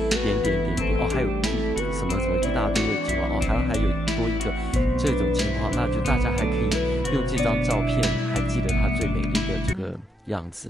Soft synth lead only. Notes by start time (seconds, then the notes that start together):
Already playing: A4
0.15 B4
0.80 A4
1.13 G4
1.46 A4
1.79 B4
2.12 C5
2.44 D5
4.76 C5
5.08 B4
5.41 C5
6.07 B4
6.40 A4
6.74 B4
7.07 C5
7.39 D5
7.73 E5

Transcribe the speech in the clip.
点点点点哦，还有嗯什么什么一大堆的情况哦，好像还有多一个这种情况，那就大家还可以用这张照片还记得他最美丽的这个样子。